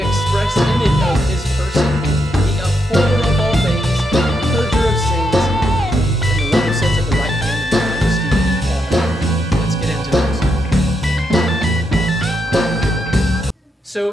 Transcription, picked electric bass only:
0.00 0.16 G1 medium
0.27 0.46 G1 medium
0.56 0.76 B1 medium
0.86 1.05 B1 medium
1.15 1.35 C2 medium
1.45 1.65 C2 medium
1.75 1.95 D2 medium
2.05 2.24 D2 medium
2.34 2.54 G1 medium
2.65 2.84 G1 medium
2.95 3.14 G1 medium
3.24 3.44 G1 medium
3.54 3.73 B1 medium
3.84 4.03 B1 medium
4.13 4.33 D2 medium
4.43 4.63 E1 medium
4.73 4.93 D1 medium
5.03 5.23 D1 medium
5.33 5.53 F#1 medium
5.62 5.82 F#1 medium
5.93 6.12 G1 medium
6.22 6.42 G1 medium
6.52 6.72 A1 medium
6.82 7.02 G1 medium
7.12 7.32 A1 loud
7.42 7.62 A1 medium
7.72 7.92 A1 medium
8.01 8.22 A1 medium
8.31 8.52 C#2 medium
8.62 8.82 C#2 medium
8.91 9.12 E2 medium
9.22 9.42 E2 medium
9.52 9.72 A1 medium
9.83 10.02 A1 medium
10.13 10.33 C#2 medium
10.43 10.62 C#2 medium
10.72 10.92 D2 medium
11.02 11.22 D2 medium
11.33 11.53 E2 medium
11.63 11.83 E2 medium
11.93 12.13 A1 loud
12.22 12.42 A1 medium
12.53 12.73 A1 medium
12.83 13.03 A1 medium
13.13 13.33 C#2 medium
13.44 13.50 C#2 medium

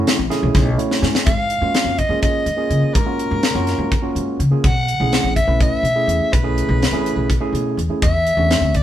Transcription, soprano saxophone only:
1.26 1.99 F5 loud
1.98 2.21 D#5 medium
2.22 2.95 D#5 medium
2.94 4.39 A#4 medium
4.64 5.32 F#5 medium
5.36 5.58 E5 medium
5.62 6.35 E5 medium
6.33 7.78 B4 medium
8.03 8.77 E5 loud
8.76 8.82 D5 medium

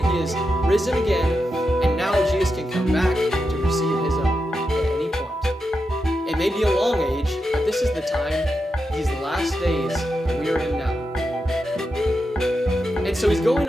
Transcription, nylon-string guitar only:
0.03 1.19 E2 medium
0.32 0.61 B2 medium
0.63 0.92 G3 medium
0.93 1.22 B2 medium
1.23 2.12 B2 medium
1.52 1.81 E4 medium
1.83 2.12 G3 medium
2.13 2.42 B2 medium
2.43 3.60 B2 medium
2.73 3.02 F#3 medium
3.04 3.33 B3 medium
3.33 3.62 D#3 medium
3.63 4.80 E3 medium
3.93 4.22 B3 soft
4.24 4.53 E4 medium
4.54 4.83 B3 medium
9.65 10.24 E3 medium
9.95 10.44 B3 soft
9.95 10.44 E4 soft
9.95 10.44 G4 soft
10.25 10.84 B2 medium
10.55 11.04 B3 soft
10.55 11.04 E4 soft
10.55 11.04 G4 medium
10.86 11.44 B2 medium
11.15 11.64 B3 soft
11.15 11.64 E4 soft
11.15 11.64 G4 medium
11.45 12.04 B2 medium
11.75 12.00 B3 soft
11.75 12.00 E4 soft
11.75 12.00 G4 soft
12.06 12.65 B2 medium
12.36 12.84 B3 soft
12.36 12.84 D#4 soft
12.36 12.85 F#4 soft
12.66 13.25 F#2 medium
12.96 13.20 B3 soft
12.96 13.21 D#4 soft
12.96 13.21 F#4 medium
13.27 13.65 E3 medium
13.55 13.65 B3 soft
13.55 13.65 E4 soft
13.55 13.65 G4 soft

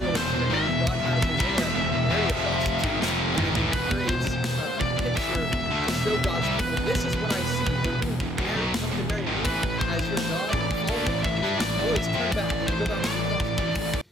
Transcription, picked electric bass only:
0.00 0.14 E1 medium
0.15 0.32 E1 medium
0.33 0.50 E1 medium
0.50 0.66 G#1 loud
0.67 1.01 E1 medium
1.02 1.20 E1 medium
1.23 1.39 E1 medium
1.40 1.56 C2 loud
1.57 1.73 E1 medium
1.73 1.91 E1 medium
1.92 2.10 E1 medium
2.10 2.27 E1 medium
2.29 2.79 F1 loud
2.83 2.99 G#1 medium
3.00 3.34 F1 medium
3.37 3.52 G#1 medium
3.53 3.70 A1 loud
3.73 3.89 E1 medium
3.90 4.07 E1 medium
4.09 4.25 E1 medium
4.27 4.60 E1 medium
4.81 4.97 E1 medium
4.99 5.15 E1 medium
5.17 5.33 A1 loud
5.36 5.51 E1 medium
5.53 5.68 E1 medium
5.69 5.86 D2 medium
5.88 6.05 E1 medium
6.06 6.22 E1 medium
6.25 6.40 E1 medium
6.42 6.58 C2 medium
6.60 6.76 E1 medium
6.78 6.94 E1 medium
6.95 7.11 E1 medium
7.14 7.30 E1 medium
7.31 7.64 E1 medium
7.67 7.83 E1 medium
7.84 8.01 E1 medium
8.02 8.19 E1 medium
8.20 8.36 E1 medium
8.38 8.54 E1 medium
8.55 8.71 B1 medium
8.72 8.90 E1 medium
8.92 9.08 E1 medium
9.09 9.26 E1 medium
9.27 9.44 G#1 loud
9.46 9.62 A1 medium
9.64 9.80 A1 medium
9.82 9.98 A1 medium
9.99 10.33 A1 medium
10.53 10.69 A1 medium
10.70 10.87 A1 medium
10.89 11.05 D2 medium
11.07 11.23 A1 medium
11.25 11.41 A1 medium
11.41 11.59 G2 medium
11.59 11.77 A1 medium
11.78 11.95 A1 medium
11.96 12.13 A1 medium
12.15 12.31 F2 medium
12.32 12.49 A1 medium
12.51 12.67 A1 medium
12.68 12.85 A1 medium
12.86 13.02 A1 medium
13.02 13.36 A1 medium
13.40 13.56 A1 medium
13.58 13.74 A1 medium
13.75 13.92 A1 medium
13.94 14.01 A1 medium

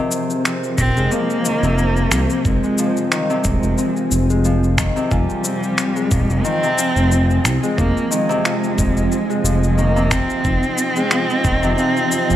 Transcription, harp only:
0.00 1.50 C3 medium
0.00 0.44 C4 medium
0.45 2.11 C4 medium
0.97 1.50 G#3 medium
1.12 1.50 F3 medium
1.45 1.66 D#3 medium
1.64 3.16 C3 medium
2.11 3.78 C4 medium
2.64 3.16 G#3 medium
2.79 3.16 F3 medium
3.12 3.33 D#3 medium
3.30 4.83 C3 medium
3.78 5.44 C4 medium
4.30 4.83 G#3 medium
4.45 4.83 F3 medium
4.78 5.00 D#3 medium
4.96 6.50 C3 medium
5.11 6.78 F4 medium
5.44 7.11 C4 medium
5.96 6.50 G#3 medium
6.11 6.50 F3 medium
6.45 6.66 D#3 medium
6.63 8.16 C3 medium
6.78 8.44 F4 medium
7.11 8.77 C4 medium
7.63 8.16 G#3 medium
7.78 8.16 F3 medium
8.11 8.33 D#3 medium
8.29 9.83 C3 loud
8.44 10.11 F4 medium
8.78 10.45 C4 medium
9.30 9.83 G#3 medium
9.45 9.83 F3 medium
9.78 10.00 D#3 medium
9.96 11.50 C3 loud
10.45 12.11 C4 medium
10.97 11.50 G#3 medium
11.12 11.50 F3 medium
11.45 11.66 D#3 medium
11.63 12.36 C3 loud
11.78 12.36 F4 medium
12.11 12.36 C4 medium

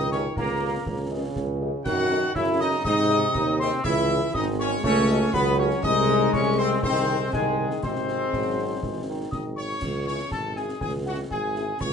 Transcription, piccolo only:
0.00 0.10 D#6 loud
0.11 0.17 C#6 loud
0.38 1.08 A#5 loud
1.85 2.32 F#6 loud
2.35 2.41 E6 loud
2.60 2.66 D#6 loud
2.85 3.56 D#6 loud
3.59 3.86 C6 loud
3.84 4.34 E6 loud
4.34 4.40 D#6 loud
4.59 4.65 C#6 loud
4.84 5.35 C#6 loud
5.34 5.58 B5 loud
5.59 5.65 C#6 loud
5.84 6.30 D#6 loud
6.33 6.60 C#6 loud
6.59 6.82 C6 loud
6.83 7.29 C6 loud
7.33 7.79 G#5 loud
7.83 9.01 C6 loud
9.31 9.37 D#6 medium
9.56 10.03 C#6 medium
10.07 10.13 C#6 medium
10.31 10.54 A5 loud
10.56 10.62 G#5 medium
10.80 10.86 G#5 loud
11.06 11.12 F#5 medium
11.31 11.82 G#5 loud
11.81 11.92 C#6 loud

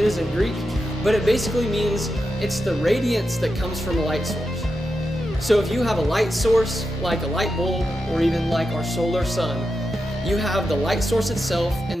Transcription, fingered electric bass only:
0.00 0.36 C1 loud
0.40 0.73 A#1 loud
0.75 1.42 C1 loud
1.45 2.12 D#1 medium
2.17 2.83 C1 loud
2.87 3.53 A#1 loud
3.58 3.90 C1 loud
3.93 4.59 F1 loud
4.64 5.30 D#1 loud
5.34 6.00 C1 loud
6.05 6.37 A#1 loud
6.40 7.06 C1 loud
7.10 7.76 D#1 loud
7.81 8.47 C1 loud
8.51 9.18 A#1 medium
9.22 9.88 A#1 loud
9.92 10.25 C1 loud
10.28 10.61 F1 loud
10.64 11.30 G1 medium
11.35 11.95 C1 loud

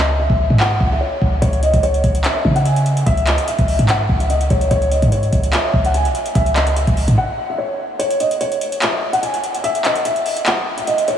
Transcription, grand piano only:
0.00 0.17 D#5 medium
0.19 0.58 E5 medium
0.60 0.90 F#5 medium
0.92 1.01 E5 medium
1.01 1.20 C#5 medium
1.42 1.61 C#5 loud
1.63 1.82 D#5 medium
1.83 2.22 C#5 medium
2.25 2.54 E5 medium
2.55 2.64 F#5 medium
2.65 3.04 G#5 medium
3.06 3.25 E5 loud
3.28 3.46 D#5 medium
3.48 3.86 E5 medium
3.90 4.19 F#5 medium
4.20 4.29 E5 medium
4.30 4.49 D#5 medium
4.50 4.69 C#5 medium
4.71 4.90 C#5 loud
4.91 5.10 D#5 medium
5.12 5.51 C#5 medium
5.53 5.82 E5 medium
5.85 5.94 F#5 medium
5.94 6.33 G#5 medium
6.35 6.54 E5 medium
6.56 6.75 D#5 medium
6.77 7.15 E5 medium
7.18 7.47 F#5 medium
7.50 7.58 E5 medium
7.58 7.77 C#5 medium
7.99 8.18 C#5 loud
8.20 8.39 D#5 medium
8.41 8.79 C#5 medium
8.82 9.12 E5 medium
9.13 9.22 F#5 medium
9.23 9.61 G#5 medium
9.64 9.83 E5 loud
9.85 10.04 D#5 medium
10.05 10.44 E5 medium
10.47 10.76 F#5 medium
10.77 10.86 E5 medium
10.87 11.06 D#5 medium
11.08 11.18 C#5 medium

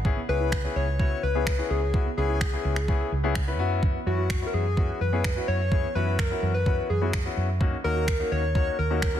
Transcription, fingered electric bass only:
0.00 0.17 G#1 loud
0.29 0.65 C#2 medium
0.76 1.12 C#2 medium
1.23 1.59 C#2 medium
1.70 2.06 C#2 loud
2.17 2.54 C#2 medium
2.65 3.01 C#2 medium
3.12 3.59 C#2 medium
3.59 3.95 F#2 medium
4.06 4.43 F#2 medium
4.54 4.90 F#2 medium
5.01 5.37 F#2 medium
5.48 5.84 F#2 loud
5.95 6.32 F#2 medium
6.43 6.79 F#2 medium
6.90 7.26 F#2 medium
7.37 7.73 F#2 loud
7.84 8.21 D#2 medium
8.32 8.68 D#2 medium
8.79 9.15 D#2 medium

